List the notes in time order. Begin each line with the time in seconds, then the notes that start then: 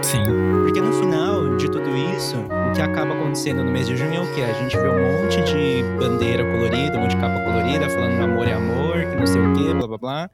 Already playing: C#3 C#4 D#4
0.03 F#4 C#5
0.27 F#2 D#4 F#4 A#4
0.53 G#4
0.77 C#3 F#4
1.02 C#4 F#4
1.27 F#2 G#4
1.51 F#4
1.76 C#3 C#4 A#4
2.26 F#4
2.50 F#2 D#4 D#5
2.75 C#5
3.00 C#3 F#4
3.25 C#4
3.49 F#2 A#4
3.74 F#4
3.99 C#3 C#4 A#4
4.48 F#4 C#5
4.73 F#2 C#4 A#4 D#5, frame drum
4.98 C#5
5.22 F2 F4
5.48 C#4 A#4, frame drum
5.72 F#2
5.97 F4 G#4
6.21 F2 C#4 C#5, frame drum
6.71 F#4 F5
6.95 F#2 C#4 F#5, frame drum
7.16 F#5
7.23 F5
7.46 F2 F4
7.70 C#4 C#5, frame drum
7.94 F#2
8.20 F4 B4
8.44 F2 C#4, frame drum
8.49 A#4
8.94 F#4 C#5
9.18 F#2 C#4, frame drum
9.22 A#4
9.46 G#4
9.67 F2 F4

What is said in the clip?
Sim. Porque no final de tudo isso, o que acaba acontecendo no mês de junho é o que? A gente vê um monte de bandeira colorida, um monte de capa colorida, falando amor é amor, que não sei o que, blá blá blá.